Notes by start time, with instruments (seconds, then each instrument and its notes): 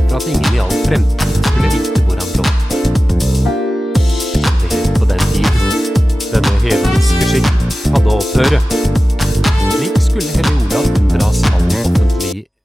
Already playing: grand piano C4 E4 F4 A4
0.09 closed hi-hat, shaker
0.20 open hi-hat, shaker
0.34 fingered electric bass D2, closed hi-hat, shaker
0.45 kick, clap, closed hi-hat, shaker
0.59 shaker
0.69 grand piano A#3 D4 F4 A4, muted fingered electric bass stroke, open hi-hat, shaker
0.84 fingered electric bass G1, closed hi-hat, shaker
0.95 kick, open hi-hat, shaker
1.09 shaker
1.20 fingered electric bass G1, clap, open hi-hat, shaker
1.35 fingered electric bass G1, closed hi-hat, shaker
1.45 fingered electric bass G1, trumpet section A4, kick, clap, closed hi-hat, shaker
1.59 fingered electric bass G2, kick, shaker
1.70 grand piano A#3 D4 E4 A4, open hi-hat, shaker
1.85 closed hi-hat, shaker
1.95 kick, closed hi-hat, shaker
2.10 closed hi-hat, shaker
2.20 open hi-hat, shaker
2.34 fingered electric bass C2, closed hi-hat, shaker
2.45 kick, clap, closed hi-hat, shaker
2.60 closed hi-hat, shaker
2.70 grand piano C4 D4 F4 A4, muted fingered electric bass stroke, open hi-hat, shaker
2.85 fingered electric bass A#1, closed hi-hat, shaker
2.95 kick, closed hi-hat, shaker
3.09 fingered electric bass F2, kick, closed hi-hat, shaker
3.20 fingered electric bass C2, open hi-hat, shaker
3.35 open hi-hat, shaker
3.45 grand piano A#3 D4 F4 G4
3.95 grand piano C4 E4 F4 A4, kick, closed hi-hat, crash, shaker
4.09 closed hi-hat, shaker
4.20 open hi-hat, shaker
4.34 fingered electric bass D2, closed hi-hat, shaker
4.45 kick, clap, closed hi-hat, shaker
4.60 closed hi-hat, shaker
4.70 grand piano A#3 D4 F4 A4, muted fingered electric bass stroke, open hi-hat, shaker
4.85 fingered electric bass G1, closed hi-hat, shaker
4.95 kick, open hi-hat, shaker
5.10 closed hi-hat, shaker
5.20 fingered electric bass G1, clap, open hi-hat, shaker
5.35 fingered electric bass G1, closed hi-hat, shaker
5.45 trumpet section A4, kick, clap, closed hi-hat, shaker
5.60 fingered electric bass G2, closed hi-hat, shaker
5.70 grand piano A#3 D4 E4 A4, open hi-hat, shaker
5.85 closed hi-hat, shaker
5.96 kick, closed hi-hat, shaker
6.10 closed hi-hat, shaker
6.20 open hi-hat, shaker
6.35 fingered electric bass C2, closed hi-hat, shaker
6.45 kick, clap, closed hi-hat, shaker
6.60 closed hi-hat, shaker
6.70 grand piano C4 D4 F4 A4, muted fingered electric bass stroke, open hi-hat, shaker
6.85 fingered electric bass A#1, trumpet section G4, closed hi-hat, shaker
6.96 kick, closed hi-hat, shaker
7.10 fingered electric bass F2, closed hi-hat, shaker
7.21 fingered electric bass A#1, open hi-hat, shaker
7.35 open hi-hat, shaker
7.46 kick, clap, closed hi-hat, shaker
7.60 fingered electric bass A#1, closed hi-hat, shaker
7.71 muted fingered electric bass stroke, open hi-hat, shaker
7.85 fingered electric bass D2, closed hi-hat, shaker
7.95 grand piano C4 E4 F4 A4, kick, closed hi-hat, shaker
8.10 closed hi-hat, shaker
8.21 open hi-hat, shaker
8.35 fingered electric bass D2, closed hi-hat, shaker
8.46 kick, clap, closed hi-hat, shaker
8.60 closed hi-hat, shaker
8.70 grand piano A#3 D4 F4 A4, muted fingered electric bass stroke, open hi-hat, shaker
8.85 fingered electric bass G1, closed hi-hat, shaker
8.96 kick, open hi-hat, shaker
9.10 closed hi-hat, shaker
9.20 fingered electric bass G1, clap, open hi-hat, shaker
9.35 fingered electric bass G1, closed hi-hat, shaker
9.45 fingered electric bass G1, trumpet section A4, kick, clap, closed hi-hat, shaker
9.60 fingered electric bass G2, closed hi-hat, shaker
9.70 grand piano A#3 D4 E4 A4, open hi-hat, shaker
9.85 closed hi-hat, shaker
9.96 kick, closed hi-hat, shaker
10.10 closed hi-hat, shaker
10.21 open hi-hat, shaker
10.35 fingered electric bass C2, closed hi-hat, shaker
10.45 kick, clap, closed hi-hat, shaker
10.60 closed hi-hat, shaker
10.70 grand piano C4 D4 F4 A4, muted fingered electric bass stroke, open hi-hat, shaker
10.85 fingered electric bass A#1, closed hi-hat, shaker
10.95 kick, closed hi-hat, shaker
11.10 fingered electric bass F2, closed hi-hat, shaker
11.20 fingered electric bass A#1, kick, open hi-hat, shaker
11.34 open hi-hat, shaker
11.45 kick, clap, closed hi-hat, shaker
11.59 fingered electric bass F2, closed hi-hat, shaker
11.70 fingered electric bass A#2, open hi-hat, shaker
11.84 fingered electric bass F2, closed hi-hat, shaker
11.95 grand piano C4 E4 F4 A4, kick, closed hi-hat, ride, shaker
12.10 closed hi-hat, shaker
12.21 open hi-hat, ride, shaker